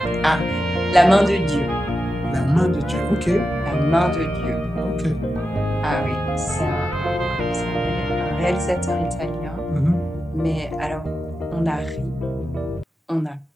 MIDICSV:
0, 0, Header, 1, 4, 480
1, 0, Start_track
1, 0, Tempo, 458716
1, 45, Time_signature, 4, 2, 24, 8
1, 13429, End_track
2, 0, Start_track
2, 0, Title_t, "Horn section"
2, 0, Program_c, 0, 61
2, 49, Note_on_c, 0, 70, 121
2, 55, Note_on_c, 0, 62, 83
2, 55, Note_on_c, 0, 65, 81
2, 1715, Note_off_c, 0, 70, 0
2, 1718, Note_off_c, 0, 62, 0
2, 1718, Note_off_c, 0, 65, 0
2, 1753, Note_on_c, 0, 68, 96
2, 1969, Note_off_c, 0, 68, 0
2, 1970, Note_on_c, 0, 70, 88
2, 1971, Note_on_c, 0, 65, 66
2, 1972, Note_on_c, 0, 62, 66
2, 2669, Note_off_c, 0, 70, 0
2, 2891, Note_off_c, 0, 65, 0
2, 2892, Note_off_c, 0, 62, 0
2, 2936, Note_on_c, 0, 65, 64
2, 2939, Note_on_c, 0, 72, 95
2, 3383, Note_off_c, 0, 72, 0
2, 3415, Note_off_c, 0, 65, 0
2, 3426, Note_on_c, 0, 74, 90
2, 3427, Note_on_c, 0, 65, 62
2, 3427, Note_on_c, 0, 70, 67
2, 3867, Note_off_c, 0, 70, 0
2, 3867, Note_off_c, 0, 74, 0
2, 3868, Note_off_c, 0, 65, 0
2, 3896, Note_on_c, 0, 75, 102
2, 3897, Note_on_c, 0, 67, 80
2, 3899, Note_on_c, 0, 70, 84
2, 4814, Note_off_c, 0, 67, 0
2, 4815, Note_off_c, 0, 70, 0
2, 4856, Note_off_c, 0, 75, 0
2, 5597, Note_on_c, 0, 68, 103
2, 5601, Note_on_c, 0, 63, 72
2, 5606, Note_on_c, 0, 60, 80
2, 6730, Note_off_c, 0, 68, 0
2, 6732, Note_off_c, 0, 63, 0
2, 6735, Note_off_c, 0, 60, 0
2, 6774, Note_on_c, 0, 69, 108
2, 6779, Note_on_c, 0, 60, 78
2, 6779, Note_on_c, 0, 63, 79
2, 7246, Note_on_c, 0, 72, 112
2, 7253, Note_off_c, 0, 69, 0
2, 7502, Note_off_c, 0, 72, 0
2, 7515, Note_on_c, 0, 72, 116
2, 7692, Note_off_c, 0, 60, 0
2, 7692, Note_off_c, 0, 63, 0
2, 7716, Note_off_c, 0, 72, 0
2, 7733, Note_on_c, 0, 65, 74
2, 7734, Note_on_c, 0, 70, 102
2, 7736, Note_on_c, 0, 62, 78
2, 9392, Note_off_c, 0, 65, 0
2, 9393, Note_off_c, 0, 62, 0
2, 9435, Note_off_c, 0, 70, 0
2, 13429, End_track
3, 0, Start_track
3, 0, Title_t, "Tine electric piano"
3, 0, Program_c, 1, 4
3, 33, Note_on_c, 1, 58, 77
3, 38, Note_on_c, 1, 62, 73
3, 44, Note_on_c, 1, 46, 68
3, 44, Note_on_c, 1, 65, 71
3, 49, Note_on_c, 1, 70, 73
3, 53, Note_on_c, 1, 74, 95
3, 274, Note_off_c, 1, 58, 0
3, 277, Note_off_c, 1, 62, 0
3, 280, Note_off_c, 1, 65, 0
3, 282, Note_off_c, 1, 70, 0
3, 285, Note_off_c, 1, 74, 0
3, 407, Note_on_c, 1, 58, 80
3, 413, Note_on_c, 1, 62, 71
3, 418, Note_on_c, 1, 65, 68
3, 421, Note_on_c, 1, 70, 76
3, 428, Note_on_c, 1, 72, 85
3, 623, Note_off_c, 1, 58, 0
3, 626, Note_off_c, 1, 62, 0
3, 629, Note_off_c, 1, 65, 0
3, 630, Note_off_c, 1, 70, 0
3, 633, Note_off_c, 1, 72, 0
3, 750, Note_off_c, 1, 46, 0
3, 783, Note_on_c, 1, 58, 82
3, 787, Note_on_c, 1, 62, 73
3, 792, Note_on_c, 1, 65, 80
3, 799, Note_on_c, 1, 70, 75
3, 799, Note_on_c, 1, 72, 89
3, 979, Note_off_c, 1, 58, 0
3, 981, Note_off_c, 1, 62, 0
3, 983, Note_off_c, 1, 65, 0
3, 986, Note_off_c, 1, 70, 0
3, 986, Note_off_c, 1, 72, 0
3, 1130, Note_on_c, 1, 58, 90
3, 1132, Note_on_c, 1, 62, 80
3, 1141, Note_on_c, 1, 65, 77
3, 1143, Note_on_c, 1, 70, 78
3, 1150, Note_on_c, 1, 74, 88
3, 1415, Note_off_c, 1, 58, 0
3, 1416, Note_off_c, 1, 62, 0
3, 1420, Note_off_c, 1, 65, 0
3, 1421, Note_off_c, 1, 70, 0
3, 1425, Note_off_c, 1, 74, 0
3, 1609, Note_on_c, 1, 58, 76
3, 1614, Note_on_c, 1, 62, 72
3, 1618, Note_on_c, 1, 65, 71
3, 1624, Note_on_c, 1, 70, 66
3, 1629, Note_on_c, 1, 74, 76
3, 1831, Note_off_c, 1, 58, 0
3, 1834, Note_off_c, 1, 62, 0
3, 1836, Note_off_c, 1, 65, 0
3, 1839, Note_off_c, 1, 70, 0
3, 1841, Note_off_c, 1, 74, 0
3, 1957, Note_on_c, 1, 58, 77
3, 1961, Note_on_c, 1, 62, 66
3, 1967, Note_on_c, 1, 46, 73
3, 1967, Note_on_c, 1, 65, 66
3, 1973, Note_on_c, 1, 70, 71
3, 1980, Note_on_c, 1, 77, 82
3, 2199, Note_off_c, 1, 58, 0
3, 2201, Note_off_c, 1, 62, 0
3, 2204, Note_off_c, 1, 65, 0
3, 2207, Note_off_c, 1, 70, 0
3, 2210, Note_off_c, 1, 77, 0
3, 2331, Note_on_c, 1, 58, 70
3, 2338, Note_on_c, 1, 62, 70
3, 2345, Note_on_c, 1, 65, 64
3, 2349, Note_on_c, 1, 70, 72
3, 2354, Note_on_c, 1, 77, 83
3, 2547, Note_off_c, 1, 58, 0
3, 2551, Note_off_c, 1, 62, 0
3, 2555, Note_off_c, 1, 65, 0
3, 2556, Note_off_c, 1, 70, 0
3, 2559, Note_off_c, 1, 77, 0
3, 2674, Note_off_c, 1, 46, 0
3, 2705, Note_on_c, 1, 58, 77
3, 2712, Note_on_c, 1, 62, 71
3, 2717, Note_on_c, 1, 65, 74
3, 2719, Note_on_c, 1, 70, 75
3, 2727, Note_on_c, 1, 72, 87
3, 2902, Note_off_c, 1, 58, 0
3, 2905, Note_off_c, 1, 62, 0
3, 2908, Note_off_c, 1, 65, 0
3, 2909, Note_off_c, 1, 70, 0
3, 2913, Note_off_c, 1, 72, 0
3, 3057, Note_on_c, 1, 58, 70
3, 3062, Note_on_c, 1, 62, 73
3, 3066, Note_on_c, 1, 65, 63
3, 3071, Note_on_c, 1, 70, 68
3, 3077, Note_on_c, 1, 74, 80
3, 3341, Note_off_c, 1, 58, 0
3, 3343, Note_off_c, 1, 62, 0
3, 3345, Note_off_c, 1, 65, 0
3, 3348, Note_off_c, 1, 70, 0
3, 3350, Note_off_c, 1, 74, 0
3, 3533, Note_on_c, 1, 58, 74
3, 3539, Note_on_c, 1, 62, 68
3, 3544, Note_on_c, 1, 65, 71
3, 3547, Note_on_c, 1, 70, 68
3, 3554, Note_on_c, 1, 77, 88
3, 3755, Note_off_c, 1, 58, 0
3, 3758, Note_off_c, 1, 62, 0
3, 3761, Note_off_c, 1, 65, 0
3, 3762, Note_off_c, 1, 70, 0
3, 3766, Note_off_c, 1, 77, 0
3, 3881, Note_on_c, 1, 58, 75
3, 3886, Note_on_c, 1, 63, 76
3, 3889, Note_on_c, 1, 51, 71
3, 3891, Note_on_c, 1, 67, 73
3, 3897, Note_on_c, 1, 70, 72
3, 3902, Note_on_c, 1, 75, 86
3, 4122, Note_off_c, 1, 58, 0
3, 4125, Note_off_c, 1, 63, 0
3, 4128, Note_off_c, 1, 67, 0
3, 4130, Note_off_c, 1, 70, 0
3, 4133, Note_off_c, 1, 75, 0
3, 4256, Note_on_c, 1, 58, 76
3, 4260, Note_on_c, 1, 63, 70
3, 4265, Note_on_c, 1, 67, 75
3, 4267, Note_on_c, 1, 70, 68
3, 4273, Note_on_c, 1, 75, 91
3, 4471, Note_off_c, 1, 58, 0
3, 4474, Note_off_c, 1, 63, 0
3, 4476, Note_off_c, 1, 67, 0
3, 4477, Note_off_c, 1, 70, 0
3, 4480, Note_off_c, 1, 75, 0
3, 4595, Note_off_c, 1, 51, 0
3, 4631, Note_on_c, 1, 58, 76
3, 4634, Note_on_c, 1, 63, 77
3, 4643, Note_on_c, 1, 67, 82
3, 4645, Note_on_c, 1, 70, 67
3, 4654, Note_on_c, 1, 75, 97
3, 4826, Note_off_c, 1, 58, 0
3, 4828, Note_off_c, 1, 63, 0
3, 4832, Note_off_c, 1, 67, 0
3, 4833, Note_off_c, 1, 70, 0
3, 4837, Note_off_c, 1, 75, 0
3, 4978, Note_on_c, 1, 58, 85
3, 4984, Note_on_c, 1, 63, 83
3, 4993, Note_on_c, 1, 67, 85
3, 4997, Note_on_c, 1, 70, 82
3, 4999, Note_on_c, 1, 75, 95
3, 5262, Note_off_c, 1, 58, 0
3, 5265, Note_off_c, 1, 63, 0
3, 5269, Note_off_c, 1, 67, 0
3, 5271, Note_off_c, 1, 70, 0
3, 5272, Note_off_c, 1, 75, 0
3, 5461, Note_on_c, 1, 58, 75
3, 5465, Note_on_c, 1, 63, 74
3, 5471, Note_on_c, 1, 67, 67
3, 5475, Note_on_c, 1, 70, 72
3, 5479, Note_on_c, 1, 72, 84
3, 5680, Note_off_c, 1, 58, 0
3, 5682, Note_off_c, 1, 63, 0
3, 5685, Note_off_c, 1, 67, 0
3, 5687, Note_off_c, 1, 70, 0
3, 5689, Note_off_c, 1, 72, 0
3, 5806, Note_on_c, 1, 60, 81
3, 5813, Note_on_c, 1, 63, 73
3, 5815, Note_on_c, 1, 68, 79
3, 5818, Note_on_c, 1, 44, 73
3, 5822, Note_on_c, 1, 72, 78
3, 5826, Note_on_c, 1, 75, 86
3, 6045, Note_off_c, 1, 60, 0
3, 6048, Note_off_c, 1, 63, 0
3, 6049, Note_off_c, 1, 68, 0
3, 6053, Note_off_c, 1, 72, 0
3, 6055, Note_off_c, 1, 75, 0
3, 6177, Note_on_c, 1, 60, 95
3, 6182, Note_on_c, 1, 63, 94
3, 6189, Note_on_c, 1, 68, 84
3, 6193, Note_on_c, 1, 72, 95
3, 6197, Note_on_c, 1, 75, 103
3, 6392, Note_off_c, 1, 60, 0
3, 6394, Note_off_c, 1, 63, 0
3, 6397, Note_off_c, 1, 68, 0
3, 6399, Note_off_c, 1, 72, 0
3, 6401, Note_off_c, 1, 75, 0
3, 6518, Note_off_c, 1, 44, 0
3, 6553, Note_on_c, 1, 60, 84
3, 6558, Note_on_c, 1, 63, 71
3, 6562, Note_on_c, 1, 68, 71
3, 6569, Note_on_c, 1, 72, 71
3, 6574, Note_on_c, 1, 77, 91
3, 6746, Note_off_c, 1, 60, 0
3, 6749, Note_off_c, 1, 63, 0
3, 6750, Note_off_c, 1, 68, 0
3, 6754, Note_off_c, 1, 72, 0
3, 6756, Note_off_c, 1, 77, 0
3, 6895, Note_on_c, 1, 65, 78
3, 6904, Note_on_c, 1, 66, 73
3, 6906, Note_on_c, 1, 69, 71
3, 6910, Note_on_c, 1, 72, 66
3, 6916, Note_on_c, 1, 75, 82
3, 7179, Note_off_c, 1, 65, 0
3, 7183, Note_off_c, 1, 66, 0
3, 7184, Note_off_c, 1, 69, 0
3, 7186, Note_off_c, 1, 72, 0
3, 7189, Note_off_c, 1, 75, 0
3, 7370, Note_on_c, 1, 65, 82
3, 7373, Note_on_c, 1, 66, 78
3, 7379, Note_on_c, 1, 69, 73
3, 7385, Note_on_c, 1, 72, 72
3, 7390, Note_on_c, 1, 77, 91
3, 7593, Note_off_c, 1, 65, 0
3, 7594, Note_off_c, 1, 66, 0
3, 7597, Note_off_c, 1, 69, 0
3, 7600, Note_off_c, 1, 72, 0
3, 7602, Note_off_c, 1, 77, 0
3, 7724, Note_on_c, 1, 62, 75
3, 7732, Note_on_c, 1, 65, 73
3, 7735, Note_on_c, 1, 70, 73
3, 7740, Note_on_c, 1, 46, 70
3, 7743, Note_on_c, 1, 74, 74
3, 7747, Note_on_c, 1, 77, 83
3, 7962, Note_off_c, 1, 62, 0
3, 7966, Note_off_c, 1, 65, 0
3, 7967, Note_off_c, 1, 70, 0
3, 7971, Note_off_c, 1, 74, 0
3, 7973, Note_off_c, 1, 77, 0
3, 8093, Note_on_c, 1, 62, 79
3, 8099, Note_on_c, 1, 65, 72
3, 8106, Note_on_c, 1, 70, 72
3, 8110, Note_on_c, 1, 74, 79
3, 8114, Note_on_c, 1, 77, 87
3, 8307, Note_off_c, 1, 62, 0
3, 8310, Note_off_c, 1, 65, 0
3, 8314, Note_off_c, 1, 70, 0
3, 8316, Note_off_c, 1, 74, 0
3, 8318, Note_off_c, 1, 77, 0
3, 8437, Note_off_c, 1, 46, 0
3, 8460, Note_on_c, 1, 62, 79
3, 8466, Note_on_c, 1, 65, 69
3, 8469, Note_on_c, 1, 70, 75
3, 8478, Note_on_c, 1, 74, 75
3, 8484, Note_on_c, 1, 77, 94
3, 8658, Note_off_c, 1, 62, 0
3, 8660, Note_off_c, 1, 65, 0
3, 8662, Note_off_c, 1, 70, 0
3, 8667, Note_off_c, 1, 74, 0
3, 8669, Note_off_c, 1, 77, 0
3, 8811, Note_on_c, 1, 62, 89
3, 8815, Note_on_c, 1, 65, 80
3, 8820, Note_on_c, 1, 70, 86
3, 8824, Note_on_c, 1, 74, 81
3, 8830, Note_on_c, 1, 79, 97
3, 9095, Note_off_c, 1, 62, 0
3, 9097, Note_off_c, 1, 65, 0
3, 9099, Note_off_c, 1, 70, 0
3, 9102, Note_off_c, 1, 74, 0
3, 9104, Note_off_c, 1, 79, 0
3, 9286, Note_on_c, 1, 62, 94
3, 9290, Note_on_c, 1, 65, 86
3, 9294, Note_on_c, 1, 70, 77
3, 9297, Note_on_c, 1, 74, 84
3, 9303, Note_on_c, 1, 77, 102
3, 9509, Note_off_c, 1, 62, 0
3, 9511, Note_off_c, 1, 65, 0
3, 9512, Note_off_c, 1, 70, 0
3, 9514, Note_off_c, 1, 74, 0
3, 9517, Note_off_c, 1, 77, 0
3, 9637, Note_on_c, 1, 62, 79
3, 9647, Note_on_c, 1, 46, 66
3, 9647, Note_on_c, 1, 65, 75
3, 9653, Note_on_c, 1, 70, 74
3, 9660, Note_on_c, 1, 74, 81
3, 9877, Note_off_c, 1, 62, 0
3, 9882, Note_off_c, 1, 65, 0
3, 9885, Note_off_c, 1, 70, 0
3, 9888, Note_off_c, 1, 74, 0
3, 10008, Note_on_c, 1, 62, 74
3, 10016, Note_on_c, 1, 65, 66
3, 10021, Note_on_c, 1, 70, 67
3, 10030, Note_on_c, 1, 74, 84
3, 10224, Note_off_c, 1, 62, 0
3, 10228, Note_off_c, 1, 65, 0
3, 10230, Note_off_c, 1, 70, 0
3, 10235, Note_off_c, 1, 74, 0
3, 10350, Note_off_c, 1, 46, 0
3, 10379, Note_on_c, 1, 62, 64
3, 10387, Note_on_c, 1, 65, 60
3, 10393, Note_on_c, 1, 70, 61
3, 10398, Note_on_c, 1, 74, 72
3, 10648, Note_off_c, 1, 62, 0
3, 10652, Note_off_c, 1, 65, 0
3, 10656, Note_off_c, 1, 70, 0
3, 10658, Note_off_c, 1, 74, 0
3, 10864, Note_on_c, 1, 62, 68
3, 10868, Note_on_c, 1, 65, 71
3, 10879, Note_on_c, 1, 70, 68
3, 10883, Note_on_c, 1, 74, 81
3, 11058, Note_off_c, 1, 62, 0
3, 11060, Note_off_c, 1, 65, 0
3, 11066, Note_off_c, 1, 70, 0
3, 11068, Note_off_c, 1, 74, 0
3, 11205, Note_on_c, 1, 62, 75
3, 11213, Note_on_c, 1, 65, 73
3, 11219, Note_on_c, 1, 70, 68
3, 11228, Note_on_c, 1, 77, 78
3, 11428, Note_off_c, 1, 62, 0
3, 11431, Note_off_c, 1, 65, 0
3, 11434, Note_off_c, 1, 70, 0
3, 11439, Note_off_c, 1, 77, 0
3, 11555, Note_on_c, 1, 63, 76
3, 11560, Note_on_c, 1, 67, 67
3, 11567, Note_on_c, 1, 51, 68
3, 11571, Note_on_c, 1, 70, 76
3, 11575, Note_on_c, 1, 75, 78
3, 11795, Note_off_c, 1, 63, 0
3, 11798, Note_off_c, 1, 67, 0
3, 11803, Note_off_c, 1, 70, 0
3, 11805, Note_off_c, 1, 75, 0
3, 11929, Note_on_c, 1, 63, 77
3, 11938, Note_on_c, 1, 67, 71
3, 11942, Note_on_c, 1, 70, 77
3, 11948, Note_on_c, 1, 75, 83
3, 12143, Note_off_c, 1, 63, 0
3, 12148, Note_off_c, 1, 67, 0
3, 12150, Note_off_c, 1, 70, 0
3, 12153, Note_off_c, 1, 75, 0
3, 12269, Note_off_c, 1, 51, 0
3, 12308, Note_on_c, 1, 63, 68
3, 12314, Note_on_c, 1, 67, 61
3, 12320, Note_on_c, 1, 70, 63
3, 12327, Note_on_c, 1, 75, 75
3, 12524, Note_off_c, 1, 63, 0
3, 12527, Note_off_c, 1, 67, 0
3, 12528, Note_on_c, 1, 48, 64
3, 12530, Note_off_c, 1, 70, 0
3, 12533, Note_off_c, 1, 75, 0
3, 12778, Note_on_c, 1, 64, 76
3, 12781, Note_on_c, 1, 67, 70
3, 12791, Note_on_c, 1, 70, 70
3, 12796, Note_on_c, 1, 72, 81
3, 12974, Note_off_c, 1, 64, 0
3, 12975, Note_off_c, 1, 67, 0
3, 12980, Note_off_c, 1, 70, 0
3, 12983, Note_off_c, 1, 72, 0
3, 13129, Note_on_c, 1, 64, 76
3, 13137, Note_on_c, 1, 67, 72
3, 13143, Note_on_c, 1, 70, 72
3, 13152, Note_on_c, 1, 74, 84
3, 13228, Note_off_c, 1, 48, 0
3, 13348, Note_off_c, 1, 64, 0
3, 13352, Note_off_c, 1, 67, 0
3, 13355, Note_off_c, 1, 70, 0
3, 13359, Note_off_c, 1, 74, 0
3, 13429, End_track
4, 0, Start_track
4, 0, Title_t, "Fingered electric bass"
4, 0, Program_c, 2, 33
4, 47, Note_on_c, 2, 34, 110
4, 455, Note_off_c, 2, 34, 0
4, 524, Note_on_c, 2, 41, 97
4, 934, Note_off_c, 2, 41, 0
4, 1007, Note_on_c, 2, 38, 97
4, 1416, Note_off_c, 2, 38, 0
4, 1488, Note_on_c, 2, 36, 100
4, 1714, Note_off_c, 2, 36, 0
4, 1756, Note_on_c, 2, 35, 81
4, 1939, Note_off_c, 2, 35, 0
4, 1971, Note_on_c, 2, 34, 96
4, 2380, Note_off_c, 2, 34, 0
4, 2457, Note_on_c, 2, 41, 92
4, 2863, Note_off_c, 2, 41, 0
4, 2930, Note_on_c, 2, 38, 97
4, 3340, Note_off_c, 2, 38, 0
4, 3414, Note_on_c, 2, 34, 96
4, 3639, Note_off_c, 2, 34, 0
4, 3678, Note_on_c, 2, 36, 87
4, 3861, Note_off_c, 2, 36, 0
4, 3887, Note_on_c, 2, 39, 100
4, 4299, Note_off_c, 2, 39, 0
4, 4375, Note_on_c, 2, 34, 103
4, 4783, Note_off_c, 2, 34, 0
4, 4854, Note_on_c, 2, 34, 98
4, 5262, Note_off_c, 2, 34, 0
4, 5329, Note_on_c, 2, 36, 94
4, 5557, Note_off_c, 2, 36, 0
4, 5602, Note_on_c, 2, 33, 96
4, 5784, Note_off_c, 2, 33, 0
4, 5815, Note_on_c, 2, 32, 109
4, 6222, Note_off_c, 2, 32, 0
4, 6292, Note_on_c, 2, 39, 98
4, 6700, Note_off_c, 2, 39, 0
4, 6772, Note_on_c, 2, 29, 105
4, 7180, Note_off_c, 2, 29, 0
4, 7249, Note_on_c, 2, 30, 107
4, 7475, Note_off_c, 2, 30, 0
4, 7518, Note_on_c, 2, 35, 93
4, 7700, Note_off_c, 2, 35, 0
4, 7732, Note_on_c, 2, 34, 101
4, 8139, Note_off_c, 2, 34, 0
4, 8211, Note_on_c, 2, 36, 106
4, 8618, Note_off_c, 2, 36, 0
4, 8690, Note_on_c, 2, 38, 96
4, 9097, Note_off_c, 2, 38, 0
4, 9171, Note_on_c, 2, 41, 98
4, 9395, Note_off_c, 2, 41, 0
4, 9436, Note_on_c, 2, 35, 87
4, 9617, Note_off_c, 2, 35, 0
4, 9652, Note_on_c, 2, 34, 82
4, 10058, Note_off_c, 2, 34, 0
4, 10130, Note_on_c, 2, 41, 79
4, 10537, Note_off_c, 2, 41, 0
4, 10607, Note_on_c, 2, 38, 67
4, 11084, Note_off_c, 2, 38, 0
4, 11084, Note_on_c, 2, 34, 75
4, 11493, Note_off_c, 2, 34, 0
4, 11566, Note_on_c, 2, 39, 89
4, 11974, Note_off_c, 2, 39, 0
4, 12045, Note_on_c, 2, 38, 77
4, 12453, Note_off_c, 2, 38, 0
4, 12532, Note_on_c, 2, 36, 74
4, 13008, Note_off_c, 2, 36, 0
4, 13008, Note_on_c, 2, 40, 81
4, 13231, Note_off_c, 2, 40, 0
4, 13276, Note_on_c, 2, 30, 70
4, 13429, Note_off_c, 2, 30, 0
4, 13429, End_track
0, 0, End_of_file